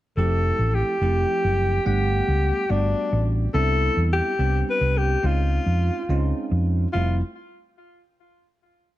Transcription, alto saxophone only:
0.17 A4
0.74 G4
1.87 G4
2.70 D4
3.54 A4
4.13 G4
4.69 B4
4.97 G4
5.26 F4
6.93 F4

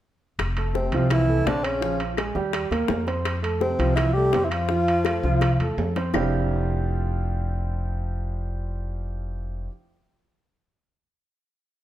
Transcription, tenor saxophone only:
0.75 C4
1.11 E4
1.47 D4
1.64 C#4
3.61 C4
3.96 E4
4.14 G4
4.45 E4
4.51 F4

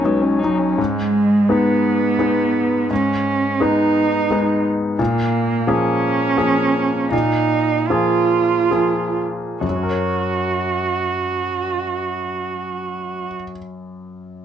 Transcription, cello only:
0.06 G#3
0.43 F#3
0.80 G#3
1.51 B3
2.93 C#4
3.63 D#4
5.01 A#3
5.69 C#4
7.12 D#4
7.87 F4
9.63 F#4

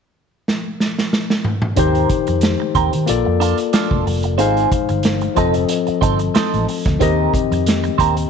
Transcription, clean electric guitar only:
1.77 C4 G4 A#4
2.28 muted clean electric guitar stroke
2.60 muted clean electric guitar stroke
2.75 C4 G4 A#4
2.93 muted clean electric guitar stroke
3.08 muted clean electric guitar stroke
3.25 muted clean electric guitar stroke
3.40 D4 F4 A4
3.58 muted clean electric guitar stroke
3.73 D4 F4 A4
4.06 muted clean electric guitar stroke
4.24 muted clean electric guitar stroke
4.38 C4 F4 G#4
4.89 muted clean electric guitar stroke
5.22 muted clean electric guitar stroke
5.37 C4 D#4 A4
5.55 muted clean electric guitar stroke
5.69 muted clean electric guitar stroke
5.87 muted clean electric guitar stroke
6.01 C4 D#4 A4
6.20 muted clean electric guitar stroke
6.35 C4 D#4 A4
6.86 muted clean electric guitar stroke
7.00 C4 G4 A#4
7.52 muted clean electric guitar stroke
7.84 muted clean electric guitar stroke
7.98 C4 G4 A#4
8.16 muted clean electric guitar stroke

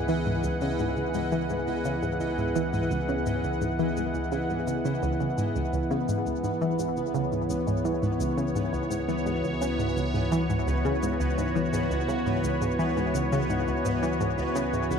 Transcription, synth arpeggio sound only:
0.09 E3
0.26 G#2
0.44 C#2
0.62 C#3
0.80 G#2
0.97 C#2
1.15 G#2
1.32 E3
1.50 G#2
1.68 C#2
1.85 C#3
2.03 G#2
2.20 C#2
2.38 G#2
2.56 E3
2.73 G#2
2.91 C#2
3.09 C#3
3.26 G#2
3.44 C#2
3.61 G#2
3.79 E3
3.97 G#2
4.14 C#2
4.32 C#3
4.50 G#2
4.67 C#3
4.85 C#3
5.03 C#2
5.20 C#3
5.38 G#2
5.56 C#2
5.73 C#2
5.91 C#3
6.08 G#2
6.26 C#2
6.44 G#2
6.61 E3
6.79 G#2
6.97 C#2
7.14 C#3
7.32 G#2
7.50 C#2
7.67 G#2
7.85 E3
8.02 G#2
8.20 C#2
8.38 C#3
8.55 G#2
8.73 C#2
8.90 G#2
9.08 E3
9.26 G#2
9.44 C#2
9.61 C#3
9.79 G#2
9.97 C#2
10.14 G#2
10.32 E3
10.50 G#2
10.67 C#2
10.85 C#3
11.03 G#2
11.20 C#2
11.38 G#2
11.55 E3
11.73 G#2
11.91 C#2
12.08 C#3
12.26 G#2
12.44 C#2
12.61 G#2
12.79 E3
12.97 G#2
13.14 C#2
13.32 C#3
13.50 G#2
13.67 C#2
13.85 G#2
14.03 E3
14.21 G#2
14.38 C#2
14.55 C#3
14.73 G#2
14.91 C#2

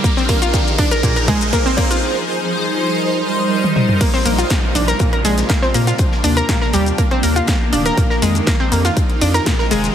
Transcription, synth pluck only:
0.04 A#3
0.17 C4
0.29 A#3
0.42 F4
0.79 D4
0.91 A#4
1.03 A#2
1.16 A#4
1.28 G#3
1.53 A#3
1.66 C4
1.78 A#3
1.91 F4
4.01 A#3 A#4
4.14 C4 C5
4.26 A#3 A#4
4.38 F4 F5
4.75 D4 D5
4.88 A#4 A#5
5.00 A#2 A#3
5.13 A#4 A#5
5.25 G#3 G#4
5.50 A#3 A#4
5.62 C4 C5
5.74 A#3 A#4
5.87 F4 F5
6.24 D4 D5
6.37 A#4 A#5
6.49 A#2 A#3
6.62 A#4 A#5
6.74 G3 G4
6.98 A#3 A#4
7.11 C4 C5
7.23 A#3 A#4
7.36 F4 F5
7.73 D4 D5
7.86 A#4 A#5
7.97 A#2 A#3
8.10 A#4 A#5
8.22 G#3 G#4
8.47 A#3 A#4
8.60 C4 C5
8.72 A#3 A#4
8.85 F4 F5
9.21 D4 D5
9.34 A#4 A#5
9.46 A#2 A#3
9.59 A#4 A#5
9.71 G#3 G#4

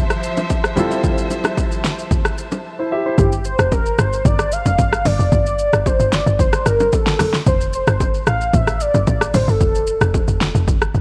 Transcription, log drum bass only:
3.18 G1
3.59 F1
3.98 G1
4.25 G1
4.66 F1
4.79 G1
5.05 G1
5.19 F1
5.32 G1
5.73 G1
6.00 G1
6.26 G1
6.66 G1
7.46 F1
7.87 G1
8.27 A1
8.54 A1
8.94 G1
9.07 A1
9.34 A1
9.48 G1
9.61 F1
10.01 F1
10.28 F1
10.55 F1
10.95 F1

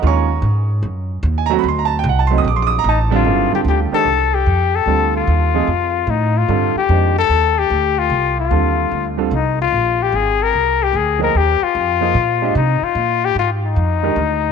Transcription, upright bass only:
0.03 D#2
0.42 G#2
0.83 F#2
1.23 D#2
1.64 D2
2.04 C2
2.44 A#1
2.84 A1
3.24 G1
3.52 muted upright bass stroke
3.65 D2
3.92 muted upright bass stroke
4.05 C2
4.46 F2
4.86 D2
5.27 D#2
5.67 F2
6.07 A2
6.48 G2
6.75 muted upright bass stroke
6.89 F2
7.29 D#2
7.70 D2
8.10 C2
8.51 D#2
8.92 D2
9.31 C2
9.73 A#1
10.12 G#1
10.53 C2
10.93 D2
11.35 D#2
11.61 muted upright bass stroke
11.75 F2
12.14 A#2
12.55 C3
12.82 muted upright bass stroke
12.95 A#2
13.35 G#2
13.76 F2
14.16 D2

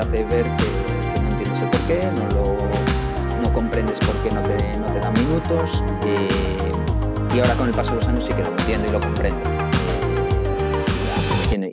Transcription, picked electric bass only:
0.02 D#2
0.31 D#2
0.45 D#2
0.59 A#1
0.88 A#1
1.16 C3
1.45 C3
1.73 G2
2.02 G2
2.17 G2
2.31 C2
2.60 C2
2.74 C2
2.88 C2
3.16 C2
3.45 C2
3.74 C2
4.02 G1
4.31 G1
4.45 G1
4.59 A#1
4.88 A#1
5.02 A#1
5.16 A#2
5.45 F2
5.73 G2
6.02 G2
6.31 D#2
6.59 D#2
6.73 D#2
6.88 G#1
7.16 G#1
7.30 G#1
7.45 G#1
7.73 G#1
8.02 G#1
8.30 G#1
8.59 D#2
8.88 D#2
9.02 D#2
9.16 D#2
9.45 D#2
9.59 D#2
9.73 A#1
10.02 A#1
10.31 G1
10.59 D2
10.88 G1
11.16 G1
11.31 G1
11.45 C2

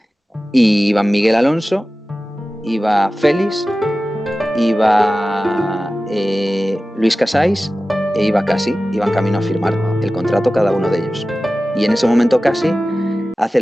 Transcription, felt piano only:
3.23 F4
3.67 G4
3.82 A4
4.26 C5
4.40 D5
4.85 A#4
5.00 A4
5.45 F4
5.58 F4
7.90 D5
8.48 A#4
9.06 A4
9.65 A4
10.24 F4
10.69 G4
10.83 A4
11.29 C5
11.44 D5
11.88 A#4
12.03 A4
12.46 F4
12.62 E4

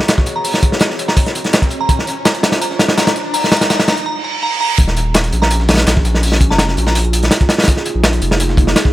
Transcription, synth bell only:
0.36 A#5
1.08 A#5
1.81 A#5
1.89 A#5
2.25 A#5
2.62 A#5
2.98 A#5
3.34 A#5
3.52 A#5
3.70 A#5
3.88 A#5
4.06 A#5
4.24 A#5
4.43 A#5
4.61 A#5
5.42 A#5
6.50 A#5
6.87 A#5

